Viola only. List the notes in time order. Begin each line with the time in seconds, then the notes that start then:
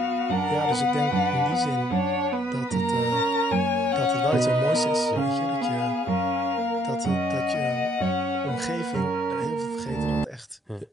Already playing: B3
0.30 D4
0.72 B3
1.13 D4
1.52 B3
1.92 D4
2.32 B3
2.72 A#3
3.12 C#4
3.52 A#3
3.93 C#4
4.33 D#4
4.73 B3
5.17 C#4
5.61 B3
6.08 C#4
6.57 A#3
7.07 C#4
7.54 A#3
8.01 C#4
8.49 A#3
8.94 C#4
9.41 A#3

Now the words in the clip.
ja, dus ik denk in die zin dat het, eh, dat het wel iets heel moois is. Ja. Weet je, dat je, dat, het- dat je omgeving, heel veel vergeten dat echt,